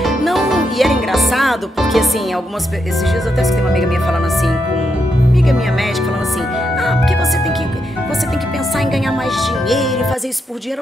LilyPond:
<<
  \new Staff \with { instrumentName = "Clarinet" } { \time 4/4 \key d \mixolydian \tempo 4 = 95 r1 | \key e \minor r8 c''8 b'4 d''4 e''8. r16 | r8 e''8 d''4 fis''4 gis''8. r16 | r8 fis''8 e''4 r8 d''8 c''4 | }
  \new Staff \with { instrumentName = "Cavaquinho" } { \time 4/4 \key d \mixolydian <a' c'' d''>16 r16 <a' c'' d''>16 <a' c'' d''>16 r16 <a' c'' d''>16 r16 <a' c'' d''>16 r8. <a' c'' d''>16 <a' c'' d''>16 r8. | \key e \minor <d' g' b' e''>16 r16 <d' g' b' e''>16 <g' b' e''>16 <d' g' b' e''>16 <g' b' e''>8 <g' b' e''>16 <d' g' b' e''>16 <g' b' e''>16 r16 <g' b' e''>8 <g' b' e''>16 <d' g' b' e''>16 <g' b' e''>16 | <d' a' b' d''>16 r16 <d' a' b' d''>16 <a' b' d''>16 <d' a' b' d''>16 <a' b' d''>8 <a' b' d''>16 <d' gis' b' e''>16 <gis' b' e''>16 r16 <gis' b' e''>8 <gis' b' e''>16 <d' gis' b' e''>16 <gis' b' e''>16 | <g' c'' e'' a''>16 r16 <g' c'' e'' a''>16 <c'' e'' a''>16 <g' c'' e'' a''>16 <c'' e'' a''>8 <c'' e'' a''>16 <g' c'' e'' a''>16 <c'' e'' a''>16 r16 <c'' e'' a''>8 <c'' e'' a''>16 <g' c'' e'' a''>16 <c'' e'' a''>16 | }
  \new Staff \with { instrumentName = "Five-string banjo" } { \time 4/4 \key d \mixolydian <a' c'' d''>16 r16 <a' c'' d''>16 <a' c'' d''>16 r16 <a' c'' d''>16 r16 <a' c'' d''>16 r8. <a' c'' d''>16 <a' c'' d''>16 r8. | \key e \minor r1 | r1 | r1 | }
  \new Staff \with { instrumentName = "Nylon-string guitar" } { \time 4/4 \key d \mixolydian << { <a c' d'>16 r16 <a c' d'>16 <a c' d'>16 r16 <a c' d'>16 r16 <a c' d'>16 r8. <a c' d'>16 <a c' d'>16 r8. | \key e \minor r8 <g d' fis'>8 r16 <g d' fis'>8 <g d' fis'>8. <g d' fis'>8 r16 <g d' fis'>8 <a d' fis'>16~ | <a d' fis'>8 <a d' fis'>8 r16 <a d' fis'>8 <b d' gis'>8. <b d' gis'>8. <b d' gis'>8 <g c' e'>16~ | <g c' e'>8 <g c' e'>8. <g c' e'>8 <g c' e'>8. <g c' e'>8. <g c' e'>8 <c' e' a'>16 | } \\ { r1 | e4 b,4 e4 b,4 | b,4 fis4 e4 b,4 | a,4 e4 a,4 e4 | } >> }
  \new Staff \with { instrumentName = "Upright bass" } { \clef bass \time 4/4 \key d \mixolydian d,16 r16 d,16 d,16 r16 d,16 r16 d,16 r8. d,16 d,16 r8. | \key e \minor e,8. e,16 b,,8. e,16 e,8. b,,16 e,8. c,16 | b,,8. b,,16 fis,8. d,16 e,8. b,,16 e,8. e,16 | a,,8. a,,16 e,8. a,,16 a,,8. e,16 a,,8. g,,16 | }
>>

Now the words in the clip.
Não, e era engraçado porque assim, algumas esses dias eu até escutei uma amiga minha falando assim com amiga minha médica falando assim: "Ah, porque você tem que você tem que pensar em ganhar mais dinheiro, em fazer isso por dinheiro".